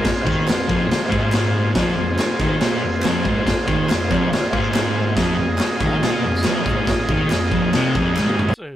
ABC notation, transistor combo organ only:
X:1
M:4/4
L:1/8
Q:1/4=141
K:Fm
V:1 name="Transistor combo organ"
[FAc]8 | [FAc]8- | [FAc]8 | [FAe]8- |
[FAe]8 |]